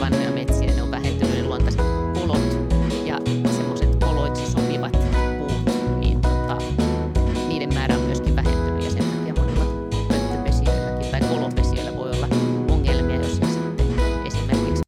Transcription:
Already playing: E3 G#3 C#4 G#4
0.02 E2
0.11 C#3 C#4 E4 G#4 C#5, snare, closed hi-hat, tambourine
0.48 G#1 C#4 E4 G#4 D#5, kick, closed hi-hat
0.68 C#4 E4 G#4 C#5, kick, closed hi-hat, tambourine
0.85 muted picked electric bass stroke
1.04 E1, closed hi-hat
1.22 C#4 E4 G#4 B4, snare, closed hi-hat, tambourine
1.60 A1, kick, snare, open hi-hat
1.78 E2 G#3 B3 E4 G#4 B4, kick, closed hi-hat, tambourine
2.15 closed hi-hat
2.26 F#2
2.33 B1 B3 E4 G#4 C#5, snare, closed hi-hat, tambourine
2.70 E3 B3 E4 G#4 C#5, kick, closed hi-hat
2.81 snare
2.90 B3 E4 G#4 C#5, closed hi-hat, tambourine
3.09 muted picked electric bass stroke
3.26 B2, closed hi-hat
3.45 B3 E4 G#4 C#5, snare, closed hi-hat, tambourine
3.82 A#1, kick, closed hi-hat
4.01 B1 D#3 F#3 B3 D#4 F#4 B4, kick, closed hi-hat, tambourine
4.38 closed hi-hat
4.48 B1
4.57 B2 B3 D#4 F#4 B4, snare, closed hi-hat, tambourine
4.93 F#1 B3 D#4 F#4 C#5, kick, closed hi-hat
5.04 snare
5.12 F#3 B3 D#4 F#4 B4, kick, closed hi-hat, tambourine
5.32 muted picked electric bass stroke
5.48 A1, closed hi-hat
5.67 B3 D#4 F#4 B4, snare, closed hi-hat, tambourine
5.87 B1
6.05 A1, kick, closed hi-hat
6.15 A#1
6.23 B1 D#3 F#3 B3 D#4 F#4 B4, kick, closed hi-hat, tambourine
6.60 closed hi-hat
6.70 C#2
6.79 D#2 B3 D#4 F#4 A4, snare, closed hi-hat, tambourine
7.15 F#2 B3 D#4 F#4 B4, kick, closed hi-hat
7.25 snare
7.35 B3 D#4 F#4 B4, closed hi-hat, tambourine
7.52 muted picked electric bass stroke
7.70 C#2, closed hi-hat
7.89 B3 D#4 F#4 B4, snare, closed hi-hat, tambourine
8.26 D#2, kick, closed hi-hat
8.44 E2 E3 G#3 B3 E4 G#4 B4, kick, closed hi-hat, tambourine
8.81 closed hi-hat
8.91 F#2
9.00 E3 B3 E4 G#4 B4, snare, closed hi-hat, tambourine
9.36 B1 B3 E4 G#4 B4, kick, closed hi-hat
9.47 snare
9.56 B3 E4 G#4 B4, kick, closed hi-hat, tambourine
9.74 muted picked electric bass stroke
9.91 G#1 B5, closed hi-hat
10.10 B3 E4 G#4 C#5 G#5, snare, closed hi-hat, tambourine
10.30 F#5
10.47 A#1, kick, closed hi-hat
10.65 B1 D#3 F#3 B3 D#4 F#4 B4, kick, closed hi-hat, tambourine
11.03 closed hi-hat
11.13 C#2
11.21 B2 B3 D#4 F#4 B4, snare, closed hi-hat, tambourine
11.57 F#1 B3 D#4 F#4 B4, kick, closed hi-hat
11.76 B3 D#4 F#4 B4, closed hi-hat, tambourine
11.95 muted picked electric bass stroke
12.12 B1, closed hi-hat
12.31 B2 B3 D#4 F#4 G#4, snare, closed hi-hat, tambourine
12.69 F#1, kick, closed hi-hat
12.87 E2 E3 G#3 B3 E4 G#4 B4, kick, closed hi-hat, tambourine
13.23 closed hi-hat
13.33 F#2
13.42 E3 B3 E4 G#4 B4, snare, closed hi-hat, tambourine
13.79 B1 B3 E4 G#4 B4, kick, closed hi-hat
13.89 snare
13.97 G#3 B3 E4 G#4 B4, kick, closed hi-hat, tambourine
14.15 muted picked electric bass stroke
14.34 G#1, closed hi-hat
14.52 B3 E4 G#4 B4, snare, closed hi-hat, tambourine
14.71 D#2

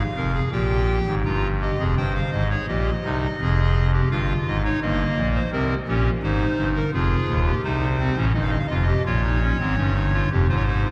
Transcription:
Already playing: F5
0.17 F1 F2 A#4
0.34 G#4
0.52 A#1 A#2 G4 G5
1.07 G#1 G#2
1.25 G1 G2 F4 A#5
1.61 G4 D#5
1.79 F1 F2 G#4
1.97 G1 G2 C5 G5
2.15 F5
2.32 G#1 G#2 D#5
2.50 G#4 C#5
2.68 A#1 A#2 G4 D#5
3.04 C2 C3 D#4
3.40 F1 F2 G#4
3.93 G4
4.11 G1 G2 F4 F5
4.47 G#1 G#2 D#5
4.64 D#4 C#5
4.82 G1 G2 A#3 D#5
5.17 A#1 A#2
5.35 C5
5.52 C2 C3 C4 A#4
5.88 A#1 A#2 C#4 G4
6.23 G#1 G#2 D#4 C5
6.58 G1 G2
6.76 A#4
6.93 F1 F2 F4 G#4
7.29 D#1 D#2
7.46 G4
7.64 C2 C3 D#4 C5
8.00 C4
8.17 A1 A2 C#4
8.34 G1 G2 D#4 D#5
8.42 F5
8.50 D#5
8.58 F5
8.66 F1 F2 F4 D#5
8.74 F5
8.82 D#5
8.87 G4
9.06 A#1 A#2 F4 C#5
9.23 D#4
9.42 C#4
9.60 G#1 G#2 C4
9.77 G1 G2 C#4
9.95 D#4
10.13 F4
10.31 F1 F2 G4
10.49 G#1 G#2 F4 C5
10.56 C#5
10.63 D#4 C5
10.85 F4

